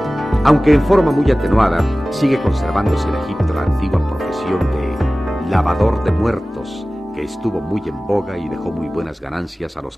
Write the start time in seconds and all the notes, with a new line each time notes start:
Already playing: G3 A3 B3 D4 E4 F#4 G4 A4 B4 E5 A5 F#6
0.18 A3 B3 D4 E4 G4
0.32 G1 A4 B4 E5
0.71 G1 A3 B3 D4 E4 A4 B4 E5
0.98 A4 B4 E5
1.25 A1
1.39 A4 B4 E5
1.52 G1
1.78 C2 A3 C4 D4 D#4 G4 C5 D#6
2.06 A4 C5 D#5
2.32 A3 C4 D4 D#4 G4
2.46 C2 A4 C5 D#5
2.86 D2 A3 C4 D4 D#4 F#4 A4 C5 D#5
2.93 G4
3.13 A4 C5 D#5
3.40 D#2
3.53 A4 C5 D#5
3.67 C2
3.93 D2
4.20 A3 C4 D4 D#4 F#4 A4 C5 D#5
4.46 A3 C4 D4 D#4 G4
4.61 C2 A4 C5 D#5
5.00 C2 A3 C4 D4 D#4 F#4 A4 C5 D#5
5.27 A4 C5 D#5
5.54 D2
5.68 A4 C5 D#5
5.81 C2
6.07 D#2 A4 C5 D#5
6.33 A3 B3 D4 E4 G4 E5 A5 B5
8.47 A3 B3 D4 E4 A4 G5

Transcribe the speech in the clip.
Aunque en forma muy atenuada, sigue conservándose en Egipto la antigua profesión de lavador de muertos, que estuvo muy en boga y dejó muy buenas ganancias a los